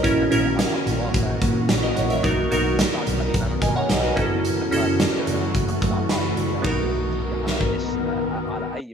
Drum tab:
RD |----------------|----------------|----------------|x---------------|
HH |x-x-x-x-x-x-x-xx|x-x-x-x-x-x-x-x-|x-x-x-x-xxx-x-x-|----------------|
SD |----o-------o---|----o-------o---|----o-------o---|------o---------|
BD |o-------o-o-----|o-------o-o---o-|--------o-o-----|o------o--------|